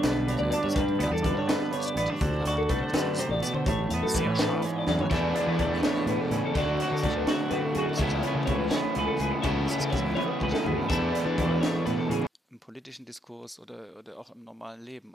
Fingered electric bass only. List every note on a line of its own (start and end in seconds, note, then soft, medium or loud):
0.04 0.34 B1 medium
0.39 0.50 D2 medium
0.64 0.95 G2 medium
1.00 1.10 D2 medium
1.10 1.34 E2 medium
1.34 1.56 G2 medium
1.96 2.06 A1 medium
2.21 2.41 D2 loud
2.45 2.66 D2 medium
2.69 2.79 C2 medium
2.93 3.24 F#2 medium
3.29 3.39 A1 medium
3.54 3.64 D3 medium
3.66 3.86 A1 loud
3.90 4.00 E2 medium
4.03 4.27 F#2 medium
4.27 4.47 A2 medium
4.87 4.97 E2 medium
5.11 5.31 E2 medium
5.47 5.61 E3 medium
5.59 5.79 E2 medium
6.06 6.17 A2 medium
6.31 6.41 A2 medium
6.55 6.76 D2 medium
6.91 7.05 D3 medium
7.03 7.24 D2 medium
7.51 7.61 F#2 medium
7.75 7.86 F#2 medium
7.99 8.20 C#2 medium
8.35 8.49 C#3 medium
8.47 8.68 C#2 medium
8.96 9.07 C#2 medium
9.19 9.30 C#2 medium
9.45 9.65 C#2 medium
9.80 9.94 C#3 medium
9.92 10.13 C#2 medium
10.42 10.52 C#2 medium
10.65 10.75 D2 medium
10.90 11.10 E2 medium
11.25 11.40 E3 medium
11.38 11.59 E2 medium
11.86 11.96 A2 medium
12.09 12.20 A2 medium